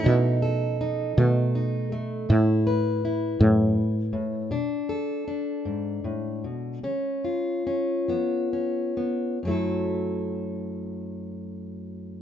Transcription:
<<
  \new Staff \with { instrumentName = "Steel-string acoustic guitar" } { \time 6/8 \key fis \minor \tempo 4. = 52 << { dis'8 a'8 dis'8 a8 dis'8 a8 | e'8 b'8 e'2 | d'8 a'8 d'2 | cis'8 eis'8 cis'8 b8 cis'8 b8 |
<fis a e' a'>2. | } \\ { b,4 r8 dis4 r8 | a,4 r8 fis,8 r8 a,8 | b,4 r8 gis,8 a,8 b,8 | cis4 r8 eis4 r8 |
fis,2. | } >> }
  \new Staff \with { instrumentName = "Fretless electric bass" } { \clef bass \time 6/8 \key fis \minor b,4. b,4. | a,4. a,4. | r2. | r2. |
r2. | }
>>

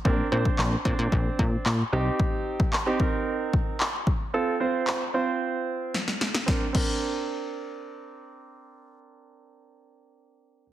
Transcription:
<<
  \new Staff \with { instrumentName = "Grand piano" } { \time 4/4 \key bes \major \tempo 4 = 112 <c' d' bes'>8 <c' d' c''>8. r16 <c' d' c''>4. r8 <c' ees' g'>8~ | <c' ees' g'>4 r16 <c' ees' g'>16 <c' ees' bes'>4. r4 | <c' f' a'>8 <c' f' c''>8. r16 <c' f' c''>4. r4 | <c' d' bes'>16 r16 <c' d' bes'>2.~ <c' d' bes'>8~ |
<c' d' bes'>1 | }
  \new Staff \with { instrumentName = "Analog synth bass" } { \clef bass \time 4/4 \key bes \major bes,,8 bes,8 bes,,8 bes,16 bes,16 bes,,8 bes,8 bes,8 c,8 | r1 | r1 | r1 |
r1 | }
  \new DrumStaff \with { instrumentName = "Drums" } \drummode { \time 4/4 bd8. bd16 hc8 bd8 bd8 bd8 hc4 | bd8. bd16 hc8 bd8 r8 bd8 hc8 bd8 | r4 hc4 r4 sn16 sn16 sn16 sn16 | <bd sn>8 <cymc bd>8 r4 r4 r4 |
r4 r4 r4 r4 | }
>>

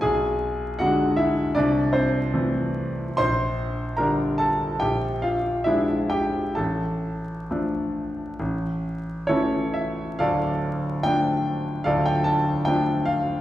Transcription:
<<
  \new Staff \with { instrumentName = "Grand piano" } { \time 4/4 \key d \minor \tempo 4 = 73 <gis' gis''>4 <fis' fis''>8 <e' e''>8 <d' d''>8 <c' c''>4. | <c'' c'''>4 <bes' bes''>8 <a' a''>8 <g' g''>8 <f' f''>8 <e' e''>8 <g' g''>8 | <a' a''>2. <e' a' cis''>8 e''8 | <a' d'' f''>4 g''4 <a' d'' f''>16 g''16 a''8 g''8 f''8 | }
  \new Staff \with { instrumentName = "Grand piano" } { \clef bass \time 4/4 \key d \minor b,,4 <d gis d'>4 c,4 <e a c'>4 | bes,,4 <d g d'>4 bes,,4 <f aes d'>4 | a,,4 <f a d'>4 a,,4 <e a cis'>4 | <d,, d,>4 <f a d'>4 <d,, d,>4 <f a d'>4 | }
>>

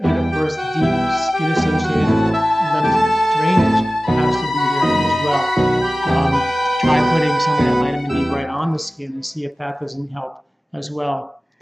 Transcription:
<<
  \new Staff \with { instrumentName = "Violin section" } { \time 4/4 \key e \minor \tempo 4 = 119 g''1 | a''1 | b''1 | g''2. fis''4 |
g''8 r2. r8 | }
  \new Staff \with { instrumentName = "Bandoneon" } { \time 4/4 \key e \minor r8 <g' g''>8 <fis' fis''>8 <e' e''>4 <g' g''>4 <fis' fis''>8~ | <fis' fis''>8 <e' e''>4 <g' g''>16 <a' a''>4.~ <a' a''>16 r8 | r8 <g' g''>8 <fis' fis''>8 <dis' dis''>4 <fis' fis''>4 <g' g''>8~ | <g' g''>8 <b' b''>4 <c'' c'''>16 <b' b''>4.~ <b' b''>16 r8 |
e'''8 r2. r8 | }
  \new Staff \with { instrumentName = "String section" } { \time 4/4 \key e \minor <g b e'>8 r4 <g b e'>8 r4 <g b e'>8 r8 | <a c' e'>8 r4 <a c' e'>8 r4 <a c' e'>8 r8 | <fis b dis'>8 r4 <fis b dis'>8 r4 <fis b dis'>8 r8 | <g b e'>8 r4 <g b e'>8 r4 <a b dis'>8 r8 |
<g b e'>8 r2. r8 | }
  \new Staff \with { instrumentName = "Grand piano" } { \clef bass \time 4/4 \key e \minor <e, e g b g'>8 r4 <b,, b, e g b g'>8 r4 <e, e g b g'>8 r32 fis,,32 g,,32 gis,,32 | <a,, a, e a c' a'>8 r4 <e,, e, e a c' a'>8 r4 <a,, a, e a c' a'>8 r8 | <b,, b, dis fis b fis'>8 r4 <fis,, fis, dis fis b fis'>8 r4 <b,, b, dis fis b fis'>8 r8 | <e, e g b g'>8 r4 <b,, b, e g b g'>8 r4 <b,, b, dis a b fis'>8 r8 |
<e, b e' g'>8 r2. r8 | }
>>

